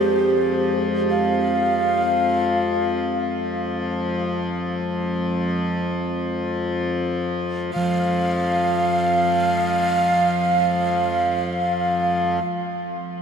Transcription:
0.00 7.71 F2 medium
0.00 7.71 F3 medium
0.00 4.03 G#3 soft
0.00 0.99 C4 soft
0.00 0.84 G4 medium
1.10 3.17 F5 medium
7.73 12.39 F2 medium
7.73 12.40 F3 medium
7.73 12.43 F3 soft
7.73 12.40 F5 medium

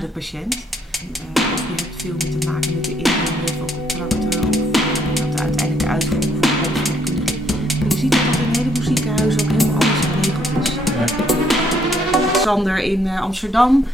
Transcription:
0.52 7.24 D3 medium
0.52 7.24 B3 medium
0.52 7.24 F#4 medium
0.52 closed hi-hat medium
0.73 closed hi-hat soft
0.94 closed hi-hat medium
1.15 closed hi-hat medium
1.36 snare loud
1.36 closed hi-hat medium
1.57 closed hi-hat medium
1.79 closed hi-hat medium
2.00 closed hi-hat soft
2.21 closed hi-hat medium
2.42 closed hi-hat soft
2.63 closed hi-hat medium
2.84 closed hi-hat soft
3.05 snare loud
3.05 closed hi-hat medium
3.26 closed hi-hat medium
3.48 closed hi-hat medium
3.69 closed hi-hat soft
3.90 closed hi-hat medium
4.11 closed hi-hat soft
4.11 high conga medium
4.32 closed hi-hat medium
4.43 high conga loud
4.53 closed hi-hat medium
4.74 snare loud
4.74 closed hi-hat medium
4.95 closed hi-hat medium
5.06 high conga medium
5.17 closed hi-hat medium
5.38 closed hi-hat soft
5.48 high conga medium
5.59 closed hi-hat medium
5.80 closed hi-hat soft
5.80 high conga medium
6.01 closed hi-hat medium
6.12 high conga medium
6.22 closed hi-hat soft
6.43 snare loud
6.43 closed hi-hat medium
6.64 closed hi-hat soft
6.76 snare soft
6.76 high conga medium
6.86 closed hi-hat medium
7.07 closed hi-hat soft
7.18 high conga medium
7.28 12.45 D3 medium
7.28 12.45 B3 medium
7.28 12.45 F#4 medium
7.28 kick loud
7.28 closed hi-hat medium
7.28 riser medium
7.49 closed hi-hat medium
7.49 high conga loud
7.70 closed hi-hat medium
7.82 high conga medium
7.91 8.03 B3 medium
7.91 8.03 D4 medium
7.91 8.03 F#4 loud
7.91 closed hi-hat medium
7.91 low conga medium
7.91 shaker medium
8.12 snare loud
8.12 closed hi-hat medium
8.33 closed hi-hat medium
8.33 low conga medium
8.45 high conga medium
8.55 closed hi-hat medium
8.76 closed hi-hat medium
8.86 9.58 B3 medium
8.86 9.58 D4 medium
8.86 9.58 F#4 medium
8.86 low conga medium
8.97 kick loud
8.97 closed hi-hat medium
9.18 closed hi-hat medium
9.18 high conga medium
9.39 closed hi-hat medium
9.50 high conga loud
9.60 9.72 B3 loud
9.60 9.72 D4 medium
9.60 9.72 F#4 loud
9.60 closed hi-hat medium
9.60 low conga medium
9.60 shaker medium
9.81 snare loud
9.81 closed hi-hat medium
10.02 closed hi-hat medium
10.02 low conga medium
10.14 high conga medium
10.24 closed hi-hat medium
10.45 closed hi-hat medium
10.56 10.66 B3 medium
10.56 10.66 D4 medium
10.56 10.66 F#4 medium
10.56 low conga medium
10.66 kick loud
10.66 closed hi-hat medium
10.87 closed hi-hat medium
10.87 high conga loud
11.08 closed hi-hat medium
11.19 high conga loud
11.29 11.41 B3 medium
11.29 11.41 D4 medium
11.29 11.41 F#4 medium
11.29 closed hi-hat medium
11.29 low conga medium
11.29 shaker medium
11.50 snare loud
11.50 closed hi-hat medium
11.71 closed hi-hat medium
11.71 low conga medium
11.83 high conga medium
11.93 closed hi-hat medium
12.14 12.26 B3 medium
12.14 12.26 D4 medium
12.14 12.26 F#4 loud
12.14 closed hi-hat medium
12.25 low conga medium
12.35 12.45 B3 loud
12.35 12.45 D4 medium
12.35 12.45 F#4 loud
12.35 kick loud
12.35 closed hi-hat medium

